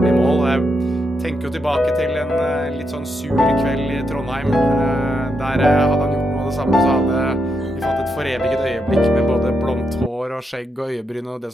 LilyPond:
<<
  \new Staff \with { instrumentName = "Grand piano" } { \time 3/4 \key e \major \tempo 4 = 54 <a' cis''>4. <b' dis''>8 <b' e''>8 r8 | <e'' a''>4 <e'' gis''>4 <d'' fis''>4 | <f'' a''>4 <e'' g''>8 <c'' e''>8 <ais' d''>4 | }
  \new Staff \with { instrumentName = "Grand piano" } { \time 3/4 \key e \major <e, fis b fis' gis'>2. | <a,, gis b cis' b'>4 <a,, gis b cis' b'>4 <g,, g b d' a'>4 | <f, g c' e' a'>2 <dis, g dis' eis'>4 | }
>>